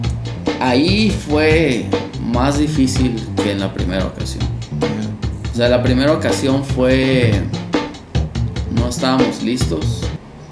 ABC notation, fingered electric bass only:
X:1
M:7/8
L:1/16
Q:1/4=144
K:Cm
V:1 name="Fingered electric bass" clef=bass
B,,,3 F,,3 A,,, z B,,, B,,,2 z G,,2 | E,,2 z G,,2 z C,, z C,,2 z E, z G,, | C,,3 G,,3 B,,, z C,, C,,2 z C,,2 | B,,,2 z D,,2 z A,,, z A,,,2 z B,, z B,, |
C,,3 G,,3 B,,, z C,, C,,2 z E,,2 | F,, z F,2 z4 E,, z B,, F,, z F,, | F,, z F,2 z4 E,, z B,, F,, z E,, |]